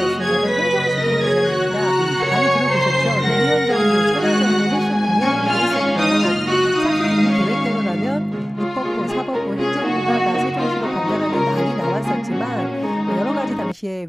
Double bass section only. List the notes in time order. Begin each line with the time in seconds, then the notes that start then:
Already playing: F#1
2.23 F#1
3.72 G#1
5.22 A#1
5.73 G#1
6.23 F#1
6.76 G#1
7.80 G#1
8.32 C#2
8.83 C#2
9.34 F1
9.84 F#1
10.34 F#1
10.83 G#1
11.34 C#2
11.83 C#2
12.32 A#1
12.83 G#1
13.34 G#1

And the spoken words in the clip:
말씀말은 행정수도 이전입니다. 음, 음. 많이 들어보셨죠? 네. 노무현 정부, 참여정부의 핵심 공약이기도 했었고 사실 이 계획대로라면 입법부, 사법부, 행정부가 다 세종시로 간다라는 안이 나왔었지만 뭐 여러 가지 당시에